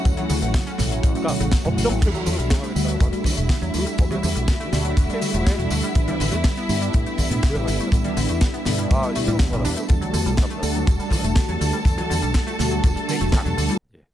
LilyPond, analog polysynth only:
\new Staff \with { instrumentName = "Analog polysynth" } { \time 4/4 \key e \dorian \tempo 4 = 122 <fis a cis' e'>4. <fis a cis' e'>2~ <fis a cis' e'>8 | <g a d' fis'>4. <g a d' fis'>2~ <g a d' fis'>8 | <g a d' fis'>4. <g a d' fis'>2~ <g a d' fis'>8 | <g b d' e'>4. <g b d' e'>2~ <g b d' e'>8 |
<g b d' e'>4. <g b d' e'>2~ <g b d' e'>8 | <g a d' fis'>4. <g a d' fis'>2~ <g a d' fis'>8 | <g a d' fis'>4. <g a d' fis'>2~ <g a d' fis'>8 | }